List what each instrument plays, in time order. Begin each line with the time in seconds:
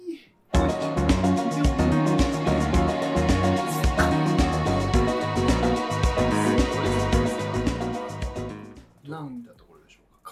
0.53 picked electric bass D#2, string section D#3 A#3 C#4 F4 F#4, tine electric piano F#3 C#4 F4, muted clean electric guitar stroke, kick, closed hi-hat, shaker
0.69 clean electric guitar C#4 F#4 A#4 D#5, closed hi-hat, shaker
0.81 tine electric piano D#3, clean electric guitar C#4 F#4 A#4 D#5, closed hi-hat
0.96 picked electric bass C#2, tine electric piano F#3 C#4 F4, muted clean electric guitar stroke, closed hi-hat, shaker
1.09 picked electric bass F#2, muted clean electric guitar stroke, kick, snare, shaker
1.24 tine electric piano F#3 C#4 F4, clean electric guitar C#4 F#4 A#4 F5, closed hi-hat, shaker
1.36 clean electric guitar C#4 F#4 A#4 F5, closed hi-hat, shaker
1.51 tine electric piano D#3, muted clean electric guitar stroke, closed hi-hat, shaker
1.64 muted clean electric guitar stroke, kick, closed hi-hat, shaker
1.78 picked electric bass D#2, tine electric piano F#3 C#4 F4, clean electric guitar C#4 F#4 A#4 D#5, closed hi-hat, shaker
1.91 tine electric piano D#3, picked electric bass D#3, muted clean electric guitar stroke, closed hi-hat
2.06 tine electric piano F#3 C#4 F4, muted clean electric guitar stroke, closed hi-hat, shaker
2.19 tine electric piano C#4 F4, kick, snare, shaker
2.32 tine electric piano D#3, muted clean electric guitar stroke, closed hi-hat, shaker
2.46 picked electric bass D2, tine electric piano F#3 C#4 F4, clean electric guitar C#4 F#4 A#4 D#5, open hi-hat, shaker
2.61 muted clean electric guitar stroke, closed hi-hat, shaker
2.73 picked electric bass D#2, tine electric piano F#3 C#4 F4, muted clean electric guitar stroke, kick, closed hi-hat, shaker
2.88 clean electric guitar C#4 F#4 A#4 D#5, closed hi-hat, shaker
3.01 tine electric piano D#3, clean electric guitar C#4 F#4 A#4 D#5, closed hi-hat
3.15 picked electric bass D#2, tine electric piano F#3 C#4 F4, muted clean electric guitar stroke, snare, closed hi-hat, shaker
3.29 picked electric bass F#2, muted clean electric guitar stroke, kick, snare, shaker
3.43 tine electric piano F#3 C#4 F4, clean electric guitar C#4 F#4 A#4 F5, closed hi-hat, shaker
3.56 clean electric guitar C#4 F#4 A#4 F5, closed hi-hat, shaker
3.70 tine electric piano D#3, muted clean electric guitar stroke, closed hi-hat, shaker
3.83 muted clean electric guitar stroke, kick, closed hi-hat, shaker
3.98 picked electric bass D#2, tine electric piano F#3 C#4 F4, clean electric guitar C#4 F#4 A#4 D#5, closed hi-hat, shaker
4.11 tine electric piano D#3, picked electric bass D#3, clean electric guitar C#4 F#4 A#4 D#5, closed hi-hat
4.25 tine electric piano F#3 C#4 F4, muted clean electric guitar stroke, closed hi-hat, shaker
4.39 picked electric bass D#2, tine electric piano C#4 F4, kick, snare, shaker
4.52 tine electric piano D#3, muted clean electric guitar stroke, closed hi-hat, shaker
4.65 picked electric bass G1, tine electric piano F#3 C#4 F4, clean electric guitar C#4 F#4 A#4 D#5, open hi-hat, shaker
4.80 muted clean electric guitar stroke, closed hi-hat, shaker
4.93 picked electric bass G#1, string section G#3 D#4 A#4 B4, tine electric piano A#3 B3 F#4, muted clean electric guitar stroke, kick, closed hi-hat, shaker
5.07 clean electric guitar D#4 F#4 B4 D#5, closed hi-hat, shaker
5.20 tine electric piano G#2 D#3, clean electric guitar D#4 F#4 B4 D#5, closed hi-hat
5.34 picked electric bass F#1, tine electric piano A#3 B3 F#4, muted clean electric guitar stroke, snare, closed hi-hat, shaker
5.48 picked electric bass A#1, muted clean electric guitar stroke, kick, snare, shaker
5.63 tine electric piano A#3 B3 F#4, clean electric guitar D#4 F#4 B4 F5, closed hi-hat, shaker
5.75 clean electric guitar D#4 F#4 B4 F5, closed hi-hat, shaker
5.90 tine electric piano G#2 D#3, muted clean electric guitar stroke, closed hi-hat, shaker
6.03 muted clean electric guitar stroke, kick, closed hi-hat, shaker
6.17 picked electric bass G#1, tine electric piano A#3 B3 F#4, clean electric guitar D#4 F#4 B4 D#5, closed hi-hat, shaker
6.29 tine electric piano G#2 D#3, picked electric bass G#2, muted clean electric guitar stroke, closed hi-hat
6.45 tine electric piano A#3 B3 F#4, muted clean electric guitar stroke, closed hi-hat, shaker
6.58 tine electric piano B3, kick, snare, shaker
6.71 tine electric piano G#2 D#3, muted clean electric guitar stroke, closed hi-hat, shaker
6.83 picked electric bass G1, tine electric piano A#3 B3 F#4, clean electric guitar D#4 F#4 B4 D#5, open hi-hat, shaker
6.99 muted clean electric guitar stroke, closed hi-hat, shaker
7.12 picked electric bass G#1, tine electric piano A#3 B3 F#4, muted clean electric guitar stroke, kick, closed hi-hat, shaker
7.25 clean electric guitar D#4 F#4 B4 D#5, closed hi-hat, shaker
7.38 tine electric piano G#2 D#3, clean electric guitar D#4 F#4 B4 D#5, closed hi-hat, shaker
7.54 picked electric bass G#1, tine electric piano A#3 B3 F#4, muted clean electric guitar stroke, closed hi-hat, shaker
7.66 picked electric bass A#1, muted clean electric guitar stroke, kick, snare, shaker
7.80 tine electric piano A#3 B3 F#4, clean electric guitar D#4 F#4 B4 F5, closed hi-hat, shaker
7.93 clean electric guitar D#4 F#4 B4 F5, closed hi-hat, shaker
8.08 tine electric piano G#2 D#3, muted clean electric guitar stroke, closed hi-hat, shaker
8.21 muted clean electric guitar stroke, kick, closed hi-hat, shaker
8.36 picked electric bass G#1, tine electric piano A#3 B3 F#4, clean electric guitar D#4 F#4 B4 D#5, closed hi-hat, shaker
8.49 tine electric piano G#2 D#3, picked electric bass G#2, muted clean electric guitar stroke, closed hi-hat
8.62 tine electric piano A#3 B3 F#4, muted clean electric guitar stroke, closed hi-hat, shaker
8.76 picked electric bass A#1, tine electric piano B3 F#4, kick, snare, shaker
8.90 tine electric piano G#2 D#3, muted clean electric guitar stroke, closed hi-hat, shaker
9.03 picked electric bass G1, tine electric piano A#3 B3 F#4, clean electric guitar D#4 F#4 B4 D#5, open hi-hat, shaker
9.17 muted clean electric guitar stroke, closed hi-hat, shaker